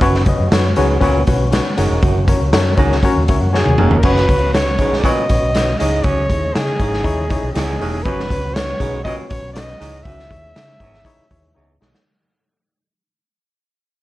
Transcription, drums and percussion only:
0.01 kick, closed hi-hat
0.15 snare
0.26 kick, closed hi-hat
0.52 snare, closed hi-hat
0.76 closed hi-hat
1.01 kick, closed hi-hat
1.27 kick, closed hi-hat
1.52 snare, closed hi-hat
1.78 closed hi-hat
2.02 kick, closed hi-hat
2.28 kick, closed hi-hat
2.53 snare, closed hi-hat
2.77 kick, closed hi-hat
2.92 snare
3.03 kick, closed hi-hat
3.28 kick, closed hi-hat
3.54 snare
3.66 high tom
3.78 mid tom
3.91 floor tom
4.03 kick, crash
4.16 snare
4.29 kick, closed hi-hat
4.55 snare, closed hi-hat
4.78 kick, closed hi-hat
4.93 snare
5.04 kick, closed hi-hat
5.29 kick, closed hi-hat
5.55 snare, closed hi-hat
5.80 closed hi-hat
6.04 kick, closed hi-hat
6.30 kick, closed hi-hat
6.55 snare, closed hi-hat
6.80 kick, closed hi-hat
6.94 snare
7.04 kick, closed hi-hat
7.30 kick, closed hi-hat
7.55 snare, closed hi-hat
7.81 open hi-hat
8.05 kick, closed hi-hat
8.20 snare
8.30 kick, closed hi-hat
8.56 snare, closed hi-hat
8.80 kick, closed hi-hat
9.05 kick, closed hi-hat
9.30 kick, closed hi-hat
9.56 snare, closed hi-hat
9.81 closed hi-hat
10.05 kick, closed hi-hat
10.19 snare
10.31 kick, closed hi-hat
10.56 snare, closed hi-hat
10.80 kick, closed hi-hat
10.94 snare
11.05 kick, closed hi-hat
11.31 kick, closed hi-hat
11.82 snare
11.95 snare

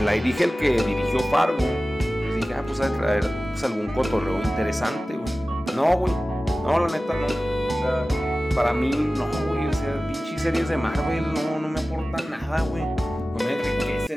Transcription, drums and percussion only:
0.38 closed hi-hat
0.78 cross-stick, closed hi-hat, muted conga, high conga
1.03 muted conga
1.19 closed hi-hat, high conga, low conga
1.59 kick, closed hi-hat, muted conga, high conga
2.00 kick, closed hi-hat, high conga
2.41 cross-stick, closed hi-hat, high conga
2.65 cross-stick, muted conga
2.82 closed hi-hat, high conga, low conga
3.22 kick, closed hi-hat, muted conga
3.45 muted conga
3.63 closed hi-hat
4.03 cross-stick, closed hi-hat, muted conga, high conga
4.28 muted conga
4.44 kick, closed hi-hat, high conga, low conga
4.84 closed hi-hat, high conga
5.08 muted conga
5.26 closed hi-hat, high conga
5.66 cross-stick, closed hi-hat, high conga
5.90 muted conga
6.07 kick, closed hi-hat, high conga, low conga
6.47 kick, closed hi-hat, muted conga
6.70 muted conga
6.88 closed hi-hat
7.28 cross-stick, closed hi-hat, muted conga, high conga
7.70 closed hi-hat, high conga, low conga
8.10 kick, closed hi-hat, high conga
8.51 kick, closed hi-hat, high conga
8.92 cross-stick, closed hi-hat, muted conga, high conga
9.15 closed hi-hat
9.32 closed hi-hat, high conga, low conga
9.73 kick, closed hi-hat, muted conga
9.96 muted conga
10.14 closed hi-hat
10.38 closed hi-hat
10.54 cross-stick, closed hi-hat, muted conga, high conga
10.95 kick, closed hi-hat, high conga, low conga
11.18 low conga
11.35 closed hi-hat, muted conga, high conga
11.76 closed hi-hat, high conga
12.16 cross-stick, closed hi-hat, muted conga, high conga
12.41 muted conga
12.58 kick, closed hi-hat, high conga, low conga
12.98 kick, closed hi-hat, muted conga
13.20 muted conga
13.39 closed hi-hat
13.64 closed hi-hat
13.79 cross-stick, closed hi-hat, muted conga, high conga
14.04 muted conga

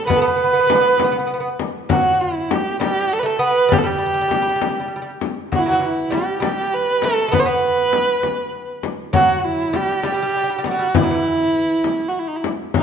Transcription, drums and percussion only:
0.10 frame drum
0.70 frame drum
1.00 frame drum
1.59 frame drum
1.90 frame drum
2.51 frame drum
2.81 frame drum
3.72 frame drum
4.31 frame drum
4.61 frame drum
5.21 frame drum
5.52 frame drum
6.12 frame drum
6.42 frame drum
7.02 frame drum
7.33 frame drum
7.93 frame drum
8.23 frame drum
8.83 frame drum
9.14 frame drum
9.74 frame drum
10.03 frame drum
10.64 frame drum
10.95 frame drum
11.84 frame drum
12.44 frame drum
12.74 frame drum

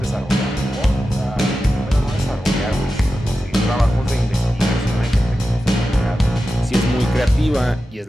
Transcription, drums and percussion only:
0.03 closed hi-hat
0.30 snare, closed hi-hat
0.57 closed hi-hat
0.72 snare
0.83 kick, closed hi-hat
1.11 closed hi-hat
1.39 snare, closed hi-hat
1.64 kick, closed hi-hat
1.91 kick, closed hi-hat
2.06 snare
2.19 closed hi-hat
2.45 snare, closed hi-hat
2.72 closed hi-hat
2.88 snare
2.99 kick, closed hi-hat
3.26 closed hi-hat
3.54 snare, closed hi-hat
3.80 kick, closed hi-hat
4.08 closed hi-hat
4.34 closed hi-hat
4.60 snare, closed hi-hat
4.87 closed hi-hat
5.02 snare
5.13 kick, closed hi-hat
5.40 closed hi-hat
5.67 snare, closed hi-hat
5.93 kick, closed hi-hat
6.20 kick, closed hi-hat
6.35 snare
6.47 closed hi-hat
6.73 snare, closed hi-hat
7.00 closed hi-hat
7.14 snare
7.27 kick, closed hi-hat
7.54 closed hi-hat

